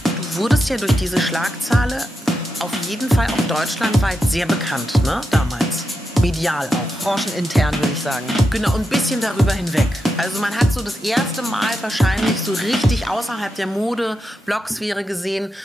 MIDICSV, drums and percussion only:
0, 0, Header, 1, 2, 480
1, 0, Start_track
1, 0, Tempo, 555556
1, 1488, Time_signature, 4, 2, 24, 8
1, 12924, End_track
2, 0, Start_track
2, 0, Title_t, "Drums"
2, 47, Note_on_c, 9, 38, 123
2, 47, Note_on_c, 9, 42, 82
2, 51, Note_on_c, 9, 82, 56
2, 133, Note_off_c, 9, 38, 0
2, 133, Note_off_c, 9, 42, 0
2, 137, Note_off_c, 9, 82, 0
2, 196, Note_on_c, 9, 82, 26
2, 197, Note_on_c, 9, 42, 52
2, 274, Note_off_c, 9, 82, 0
2, 274, Note_on_c, 9, 82, 105
2, 284, Note_off_c, 9, 42, 0
2, 360, Note_off_c, 9, 82, 0
2, 429, Note_on_c, 9, 82, 39
2, 437, Note_on_c, 9, 42, 38
2, 438, Note_on_c, 9, 36, 114
2, 515, Note_off_c, 9, 82, 0
2, 521, Note_on_c, 9, 82, 58
2, 524, Note_off_c, 9, 36, 0
2, 524, Note_off_c, 9, 42, 0
2, 528, Note_on_c, 9, 42, 79
2, 607, Note_off_c, 9, 82, 0
2, 614, Note_off_c, 9, 42, 0
2, 670, Note_on_c, 9, 82, 29
2, 677, Note_on_c, 9, 42, 54
2, 756, Note_off_c, 9, 82, 0
2, 761, Note_on_c, 9, 82, 99
2, 763, Note_off_c, 9, 42, 0
2, 768, Note_on_c, 9, 40, 40
2, 769, Note_on_c, 9, 36, 108
2, 847, Note_off_c, 9, 82, 0
2, 854, Note_off_c, 9, 40, 0
2, 855, Note_off_c, 9, 36, 0
2, 912, Note_on_c, 9, 82, 39
2, 918, Note_on_c, 9, 42, 36
2, 999, Note_off_c, 9, 82, 0
2, 1000, Note_on_c, 9, 82, 52
2, 1005, Note_off_c, 9, 42, 0
2, 1007, Note_on_c, 9, 38, 127
2, 1007, Note_on_c, 9, 42, 79
2, 1086, Note_off_c, 9, 82, 0
2, 1094, Note_off_c, 9, 38, 0
2, 1094, Note_off_c, 9, 42, 0
2, 1146, Note_on_c, 9, 82, 25
2, 1157, Note_on_c, 9, 42, 53
2, 1233, Note_off_c, 9, 82, 0
2, 1243, Note_off_c, 9, 42, 0
2, 1244, Note_on_c, 9, 82, 90
2, 1331, Note_off_c, 9, 82, 0
2, 1392, Note_on_c, 9, 82, 38
2, 1478, Note_off_c, 9, 82, 0
2, 1480, Note_on_c, 9, 82, 49
2, 1489, Note_on_c, 9, 36, 119
2, 1489, Note_on_c, 9, 42, 77
2, 1566, Note_off_c, 9, 82, 0
2, 1575, Note_off_c, 9, 42, 0
2, 1576, Note_off_c, 9, 36, 0
2, 1637, Note_on_c, 9, 42, 51
2, 1641, Note_on_c, 9, 82, 27
2, 1718, Note_off_c, 9, 82, 0
2, 1718, Note_on_c, 9, 82, 93
2, 1724, Note_off_c, 9, 42, 0
2, 1804, Note_off_c, 9, 82, 0
2, 1868, Note_on_c, 9, 82, 35
2, 1954, Note_off_c, 9, 82, 0
2, 1967, Note_on_c, 9, 38, 127
2, 1967, Note_on_c, 9, 42, 78
2, 1970, Note_on_c, 9, 82, 56
2, 2053, Note_off_c, 9, 38, 0
2, 2053, Note_off_c, 9, 42, 0
2, 2056, Note_off_c, 9, 82, 0
2, 2112, Note_on_c, 9, 82, 29
2, 2117, Note_on_c, 9, 42, 50
2, 2199, Note_off_c, 9, 82, 0
2, 2204, Note_off_c, 9, 42, 0
2, 2204, Note_on_c, 9, 82, 93
2, 2290, Note_off_c, 9, 82, 0
2, 2358, Note_on_c, 9, 40, 36
2, 2358, Note_on_c, 9, 42, 36
2, 2358, Note_on_c, 9, 82, 39
2, 2443, Note_off_c, 9, 82, 0
2, 2443, Note_on_c, 9, 82, 52
2, 2444, Note_off_c, 9, 40, 0
2, 2444, Note_off_c, 9, 42, 0
2, 2447, Note_on_c, 9, 42, 79
2, 2530, Note_off_c, 9, 82, 0
2, 2533, Note_off_c, 9, 42, 0
2, 2595, Note_on_c, 9, 82, 29
2, 2596, Note_on_c, 9, 42, 54
2, 2681, Note_off_c, 9, 82, 0
2, 2683, Note_off_c, 9, 42, 0
2, 2683, Note_on_c, 9, 82, 86
2, 2688, Note_on_c, 9, 36, 107
2, 2769, Note_off_c, 9, 82, 0
2, 2774, Note_off_c, 9, 36, 0
2, 2828, Note_on_c, 9, 82, 40
2, 2837, Note_on_c, 9, 40, 33
2, 2837, Note_on_c, 9, 42, 37
2, 2897, Note_off_c, 9, 40, 0
2, 2897, Note_on_c, 9, 40, 29
2, 2915, Note_off_c, 9, 82, 0
2, 2923, Note_off_c, 9, 42, 0
2, 2923, Note_on_c, 9, 82, 49
2, 2925, Note_on_c, 9, 38, 124
2, 2925, Note_on_c, 9, 42, 74
2, 2976, Note_off_c, 9, 40, 0
2, 2976, Note_on_c, 9, 40, 24
2, 3010, Note_off_c, 9, 82, 0
2, 3011, Note_off_c, 9, 38, 0
2, 3011, Note_off_c, 9, 42, 0
2, 3063, Note_off_c, 9, 40, 0
2, 3074, Note_on_c, 9, 82, 28
2, 3075, Note_on_c, 9, 42, 48
2, 3086, Note_off_c, 9, 42, 0
2, 3086, Note_on_c, 9, 42, 32
2, 3092, Note_off_c, 9, 42, 0
2, 3092, Note_on_c, 9, 42, 38
2, 3120, Note_off_c, 9, 42, 0
2, 3120, Note_on_c, 9, 42, 27
2, 3134, Note_off_c, 9, 42, 0
2, 3134, Note_on_c, 9, 42, 22
2, 3148, Note_off_c, 9, 42, 0
2, 3148, Note_on_c, 9, 42, 18
2, 3160, Note_off_c, 9, 82, 0
2, 3161, Note_on_c, 9, 82, 95
2, 3235, Note_off_c, 9, 42, 0
2, 3247, Note_off_c, 9, 82, 0
2, 3312, Note_on_c, 9, 82, 37
2, 3314, Note_on_c, 9, 40, 53
2, 3398, Note_off_c, 9, 82, 0
2, 3400, Note_off_c, 9, 40, 0
2, 3401, Note_on_c, 9, 82, 49
2, 3403, Note_on_c, 9, 42, 72
2, 3406, Note_on_c, 9, 36, 121
2, 3487, Note_off_c, 9, 82, 0
2, 3489, Note_off_c, 9, 42, 0
2, 3493, Note_off_c, 9, 36, 0
2, 3553, Note_on_c, 9, 42, 52
2, 3553, Note_on_c, 9, 82, 25
2, 3639, Note_off_c, 9, 42, 0
2, 3639, Note_off_c, 9, 82, 0
2, 3644, Note_on_c, 9, 82, 82
2, 3646, Note_on_c, 9, 36, 61
2, 3730, Note_off_c, 9, 82, 0
2, 3733, Note_off_c, 9, 36, 0
2, 3791, Note_on_c, 9, 82, 42
2, 3878, Note_off_c, 9, 82, 0
2, 3883, Note_on_c, 9, 38, 124
2, 3883, Note_on_c, 9, 42, 75
2, 3885, Note_on_c, 9, 82, 53
2, 3969, Note_off_c, 9, 38, 0
2, 3969, Note_off_c, 9, 42, 0
2, 3971, Note_off_c, 9, 82, 0
2, 4033, Note_on_c, 9, 42, 50
2, 4039, Note_on_c, 9, 82, 26
2, 4119, Note_off_c, 9, 42, 0
2, 4123, Note_off_c, 9, 82, 0
2, 4123, Note_on_c, 9, 82, 80
2, 4209, Note_off_c, 9, 82, 0
2, 4275, Note_on_c, 9, 42, 36
2, 4276, Note_on_c, 9, 36, 106
2, 4278, Note_on_c, 9, 82, 41
2, 4361, Note_off_c, 9, 42, 0
2, 4362, Note_off_c, 9, 36, 0
2, 4363, Note_on_c, 9, 42, 76
2, 4365, Note_off_c, 9, 82, 0
2, 4370, Note_on_c, 9, 82, 54
2, 4450, Note_off_c, 9, 42, 0
2, 4456, Note_off_c, 9, 82, 0
2, 4515, Note_on_c, 9, 42, 51
2, 4519, Note_on_c, 9, 82, 26
2, 4602, Note_off_c, 9, 42, 0
2, 4602, Note_off_c, 9, 82, 0
2, 4602, Note_on_c, 9, 82, 78
2, 4605, Note_on_c, 9, 40, 39
2, 4607, Note_on_c, 9, 36, 105
2, 4689, Note_off_c, 9, 82, 0
2, 4691, Note_off_c, 9, 40, 0
2, 4693, Note_off_c, 9, 36, 0
2, 4751, Note_on_c, 9, 82, 39
2, 4756, Note_on_c, 9, 42, 35
2, 4837, Note_off_c, 9, 82, 0
2, 4837, Note_on_c, 9, 82, 51
2, 4842, Note_off_c, 9, 42, 0
2, 4845, Note_on_c, 9, 38, 117
2, 4845, Note_on_c, 9, 42, 77
2, 4923, Note_off_c, 9, 82, 0
2, 4931, Note_off_c, 9, 38, 0
2, 4931, Note_off_c, 9, 42, 0
2, 4993, Note_on_c, 9, 82, 27
2, 4996, Note_on_c, 9, 42, 49
2, 5079, Note_off_c, 9, 82, 0
2, 5082, Note_off_c, 9, 42, 0
2, 5087, Note_on_c, 9, 82, 84
2, 5174, Note_off_c, 9, 82, 0
2, 5232, Note_on_c, 9, 82, 39
2, 5319, Note_off_c, 9, 82, 0
2, 5326, Note_on_c, 9, 42, 74
2, 5327, Note_on_c, 9, 36, 117
2, 5331, Note_on_c, 9, 82, 50
2, 5413, Note_off_c, 9, 36, 0
2, 5413, Note_off_c, 9, 42, 0
2, 5417, Note_off_c, 9, 82, 0
2, 5475, Note_on_c, 9, 42, 53
2, 5477, Note_on_c, 9, 82, 24
2, 5561, Note_off_c, 9, 42, 0
2, 5561, Note_off_c, 9, 82, 0
2, 5561, Note_on_c, 9, 82, 78
2, 5648, Note_off_c, 9, 82, 0
2, 5714, Note_on_c, 9, 82, 39
2, 5800, Note_off_c, 9, 82, 0
2, 5801, Note_on_c, 9, 82, 47
2, 5807, Note_on_c, 9, 38, 117
2, 5807, Note_on_c, 9, 42, 73
2, 5887, Note_off_c, 9, 82, 0
2, 5893, Note_off_c, 9, 38, 0
2, 5893, Note_off_c, 9, 42, 0
2, 5954, Note_on_c, 9, 82, 26
2, 5956, Note_on_c, 9, 42, 48
2, 6041, Note_off_c, 9, 82, 0
2, 6043, Note_off_c, 9, 42, 0
2, 6051, Note_on_c, 9, 82, 90
2, 6138, Note_off_c, 9, 82, 0
2, 6196, Note_on_c, 9, 40, 37
2, 6196, Note_on_c, 9, 42, 37
2, 6201, Note_on_c, 9, 82, 33
2, 6281, Note_off_c, 9, 82, 0
2, 6281, Note_on_c, 9, 82, 52
2, 6283, Note_off_c, 9, 40, 0
2, 6283, Note_off_c, 9, 42, 0
2, 6286, Note_on_c, 9, 42, 75
2, 6367, Note_off_c, 9, 82, 0
2, 6372, Note_off_c, 9, 42, 0
2, 6435, Note_on_c, 9, 82, 26
2, 6436, Note_on_c, 9, 42, 48
2, 6522, Note_off_c, 9, 42, 0
2, 6522, Note_off_c, 9, 82, 0
2, 6523, Note_on_c, 9, 82, 87
2, 6527, Note_on_c, 9, 36, 102
2, 6610, Note_off_c, 9, 82, 0
2, 6614, Note_off_c, 9, 36, 0
2, 6672, Note_on_c, 9, 82, 38
2, 6678, Note_on_c, 9, 40, 39
2, 6678, Note_on_c, 9, 42, 33
2, 6759, Note_off_c, 9, 82, 0
2, 6762, Note_on_c, 9, 82, 45
2, 6764, Note_off_c, 9, 40, 0
2, 6764, Note_off_c, 9, 42, 0
2, 6768, Note_on_c, 9, 38, 116
2, 6768, Note_on_c, 9, 42, 73
2, 6849, Note_off_c, 9, 82, 0
2, 6854, Note_off_c, 9, 38, 0
2, 6854, Note_off_c, 9, 42, 0
2, 6917, Note_on_c, 9, 42, 48
2, 6918, Note_on_c, 9, 82, 26
2, 7003, Note_off_c, 9, 42, 0
2, 7005, Note_off_c, 9, 82, 0
2, 7010, Note_on_c, 9, 82, 87
2, 7097, Note_off_c, 9, 82, 0
2, 7152, Note_on_c, 9, 82, 36
2, 7159, Note_on_c, 9, 40, 22
2, 7167, Note_off_c, 9, 40, 0
2, 7167, Note_on_c, 9, 40, 33
2, 7214, Note_off_c, 9, 40, 0
2, 7214, Note_on_c, 9, 40, 42
2, 7238, Note_off_c, 9, 82, 0
2, 7245, Note_on_c, 9, 42, 78
2, 7248, Note_on_c, 9, 36, 118
2, 7249, Note_on_c, 9, 82, 44
2, 7300, Note_off_c, 9, 40, 0
2, 7331, Note_off_c, 9, 42, 0
2, 7334, Note_off_c, 9, 36, 0
2, 7336, Note_off_c, 9, 82, 0
2, 7390, Note_on_c, 9, 82, 23
2, 7393, Note_on_c, 9, 42, 52
2, 7476, Note_off_c, 9, 82, 0
2, 7479, Note_off_c, 9, 42, 0
2, 7485, Note_on_c, 9, 82, 89
2, 7488, Note_on_c, 9, 36, 61
2, 7572, Note_off_c, 9, 82, 0
2, 7574, Note_off_c, 9, 36, 0
2, 7629, Note_on_c, 9, 82, 35
2, 7715, Note_off_c, 9, 82, 0
2, 7721, Note_on_c, 9, 82, 56
2, 7725, Note_on_c, 9, 38, 109
2, 7725, Note_on_c, 9, 42, 74
2, 7807, Note_off_c, 9, 82, 0
2, 7811, Note_off_c, 9, 38, 0
2, 7811, Note_off_c, 9, 42, 0
2, 7875, Note_on_c, 9, 42, 50
2, 7877, Note_on_c, 9, 82, 26
2, 7961, Note_off_c, 9, 42, 0
2, 7964, Note_off_c, 9, 82, 0
2, 7964, Note_on_c, 9, 82, 76
2, 8050, Note_off_c, 9, 82, 0
2, 8115, Note_on_c, 9, 42, 36
2, 8117, Note_on_c, 9, 36, 105
2, 8118, Note_on_c, 9, 82, 39
2, 8202, Note_off_c, 9, 42, 0
2, 8204, Note_off_c, 9, 36, 0
2, 8204, Note_off_c, 9, 82, 0
2, 8205, Note_on_c, 9, 42, 74
2, 8217, Note_on_c, 9, 82, 51
2, 8292, Note_off_c, 9, 42, 0
2, 8303, Note_off_c, 9, 82, 0
2, 8354, Note_on_c, 9, 42, 50
2, 8362, Note_on_c, 9, 82, 26
2, 8441, Note_off_c, 9, 42, 0
2, 8442, Note_off_c, 9, 82, 0
2, 8442, Note_on_c, 9, 82, 83
2, 8445, Note_on_c, 9, 40, 42
2, 8448, Note_on_c, 9, 36, 94
2, 8528, Note_off_c, 9, 82, 0
2, 8532, Note_off_c, 9, 40, 0
2, 8535, Note_off_c, 9, 36, 0
2, 8595, Note_on_c, 9, 42, 36
2, 8597, Note_on_c, 9, 82, 36
2, 8682, Note_off_c, 9, 42, 0
2, 8684, Note_off_c, 9, 82, 0
2, 8686, Note_on_c, 9, 38, 110
2, 8686, Note_on_c, 9, 42, 76
2, 8689, Note_on_c, 9, 82, 47
2, 8773, Note_off_c, 9, 38, 0
2, 8773, Note_off_c, 9, 42, 0
2, 8776, Note_off_c, 9, 82, 0
2, 8836, Note_on_c, 9, 42, 50
2, 8845, Note_on_c, 9, 82, 26
2, 8923, Note_off_c, 9, 42, 0
2, 8931, Note_off_c, 9, 82, 0
2, 8941, Note_on_c, 9, 82, 87
2, 9027, Note_off_c, 9, 82, 0
2, 9081, Note_on_c, 9, 82, 40
2, 9167, Note_on_c, 9, 42, 80
2, 9168, Note_off_c, 9, 82, 0
2, 9169, Note_on_c, 9, 36, 117
2, 9176, Note_on_c, 9, 82, 48
2, 9253, Note_off_c, 9, 42, 0
2, 9255, Note_off_c, 9, 36, 0
2, 9263, Note_off_c, 9, 82, 0
2, 9318, Note_on_c, 9, 82, 23
2, 9319, Note_on_c, 9, 42, 52
2, 9405, Note_off_c, 9, 42, 0
2, 9405, Note_off_c, 9, 82, 0
2, 9408, Note_on_c, 9, 82, 91
2, 9494, Note_off_c, 9, 82, 0
2, 9556, Note_on_c, 9, 82, 40
2, 9559, Note_on_c, 9, 42, 38
2, 9642, Note_off_c, 9, 82, 0
2, 9645, Note_off_c, 9, 42, 0
2, 9648, Note_on_c, 9, 82, 48
2, 9650, Note_on_c, 9, 38, 122
2, 9650, Note_on_c, 9, 42, 77
2, 9734, Note_off_c, 9, 82, 0
2, 9737, Note_off_c, 9, 38, 0
2, 9737, Note_off_c, 9, 42, 0
2, 9797, Note_on_c, 9, 82, 28
2, 9799, Note_on_c, 9, 42, 52
2, 9883, Note_off_c, 9, 82, 0
2, 9886, Note_off_c, 9, 42, 0
2, 9889, Note_on_c, 9, 82, 83
2, 9975, Note_off_c, 9, 82, 0
2, 10036, Note_on_c, 9, 82, 38
2, 10039, Note_on_c, 9, 40, 38
2, 10039, Note_on_c, 9, 42, 35
2, 10099, Note_off_c, 9, 42, 0
2, 10099, Note_on_c, 9, 42, 29
2, 10123, Note_off_c, 9, 82, 0
2, 10125, Note_off_c, 9, 40, 0
2, 10127, Note_on_c, 9, 82, 48
2, 10129, Note_off_c, 9, 42, 0
2, 10129, Note_on_c, 9, 42, 84
2, 10179, Note_off_c, 9, 42, 0
2, 10179, Note_on_c, 9, 42, 24
2, 10213, Note_off_c, 9, 82, 0
2, 10266, Note_off_c, 9, 42, 0
2, 10277, Note_on_c, 9, 82, 27
2, 10280, Note_on_c, 9, 42, 53
2, 10363, Note_off_c, 9, 82, 0
2, 10366, Note_off_c, 9, 42, 0
2, 10367, Note_on_c, 9, 82, 84
2, 10370, Note_on_c, 9, 36, 105
2, 10454, Note_off_c, 9, 82, 0
2, 10456, Note_off_c, 9, 36, 0
2, 10517, Note_on_c, 9, 82, 39
2, 10519, Note_on_c, 9, 40, 18
2, 10519, Note_on_c, 9, 42, 36
2, 10530, Note_off_c, 9, 40, 0
2, 10530, Note_on_c, 9, 40, 24
2, 10534, Note_off_c, 9, 40, 0
2, 10534, Note_on_c, 9, 40, 21
2, 10564, Note_off_c, 9, 40, 0
2, 10564, Note_on_c, 9, 40, 29
2, 10578, Note_off_c, 9, 40, 0
2, 10578, Note_on_c, 9, 40, 30
2, 10595, Note_off_c, 9, 40, 0
2, 10595, Note_on_c, 9, 40, 36
2, 10600, Note_off_c, 9, 82, 0
2, 10600, Note_on_c, 9, 82, 45
2, 10606, Note_off_c, 9, 42, 0
2, 10610, Note_on_c, 9, 38, 113
2, 10610, Note_on_c, 9, 42, 79
2, 10681, Note_off_c, 9, 40, 0
2, 10686, Note_off_c, 9, 82, 0
2, 10696, Note_off_c, 9, 38, 0
2, 10696, Note_off_c, 9, 42, 0
2, 10758, Note_on_c, 9, 82, 28
2, 10759, Note_on_c, 9, 42, 52
2, 10841, Note_off_c, 9, 82, 0
2, 10841, Note_on_c, 9, 82, 90
2, 10846, Note_off_c, 9, 42, 0
2, 10927, Note_off_c, 9, 82, 0
2, 10994, Note_on_c, 9, 82, 37
2, 11001, Note_on_c, 9, 40, 56
2, 11001, Note_on_c, 9, 42, 36
2, 11081, Note_off_c, 9, 82, 0
2, 11087, Note_off_c, 9, 40, 0
2, 11087, Note_off_c, 9, 42, 0
2, 11089, Note_on_c, 9, 46, 88
2, 11090, Note_on_c, 9, 36, 103
2, 11176, Note_off_c, 9, 46, 0
2, 11177, Note_off_c, 9, 36, 0
2, 12924, End_track
0, 0, End_of_file